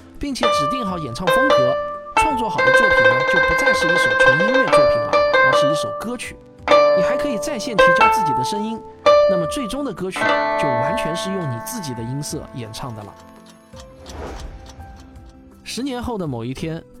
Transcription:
Already playing: D3
0.43 D5
1.27 C5
1.50 D5
2.17 A4
2.58 C5
2.67 C5
2.74 C5
2.83 C5
2.90 C5
2.97 C5
3.04 C5
3.11 C5
3.20 C5
3.28 C5
3.36 C5
3.43 C5
3.51 C5
3.58 C5
3.66 C5
3.73 C5
3.81 C5
3.88 C5
3.95 C5
4.03 C5
4.10 C5
4.20 C5
4.26 C5
4.32 C5
4.40 C5
4.48 C5
4.54 C5
4.67 D3
4.73 D5
5.13 D5
5.33 C5
5.53 D5
6.68 D3 D5
7.79 C5
8.01 A4
9.06 D5
10.16 D3
10.21 A3
10.25 D4 D5

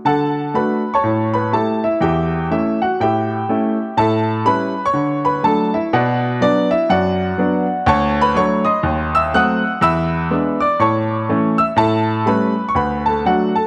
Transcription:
0.05 D3 A4 F#5 A5
0.54 A3 D4 F#4 B4 B5
0.94 C#5 A5 C#6
1.04 A2
1.33 B4 B5
1.53 A3 E4 G4 A4 A5
1.84 E4 E5
2.01 E2 G4 E5 G5
2.51 A3 C#4 E4 E5
2.82 F#4 F#5
3.00 A2 G4 E5 G5
3.49 A3 C#4 E4
3.97 A2 A4 E5 A5
4.45 G3 C#4 E4 B4 B5
4.86 C#5 C#6
4.93 D3
5.25 B4 B5
5.43 F#3 A3 D4 A4 A5
5.74 E4 E5
5.93 B2 F#4 D5 F#5
6.41 F#3 B3 D4 D5
6.71 E4 E5
6.89 F#2 F#4 D5 F#5
7.38 F#3 B3 D4
7.86 D2 C#5 A5 C#6
8.21 B4 B5
8.35 F#3 A3 D4 C#5 C#6
8.65 D#5 C6 D#6
8.83 D#2
9.15 E5 E6
9.34 F#3 A3 C4 F#5 D#6 F#6
9.81 E2 E5 B5 E6
10.31 G#3 B3 D4
10.60 D5 D6
10.79 A2 C#5 A5 C#6
11.29 E3 A3 C#4
11.58 E5 E6
11.76 A2 A4 E5 A5
12.26 G3 A3 C#4 B4 B5
12.69 C#6
12.75 D2 B4 B5
13.06 A4 A5
13.25 F#3 A3 D4 F#4 F#5
13.56 A4 A5

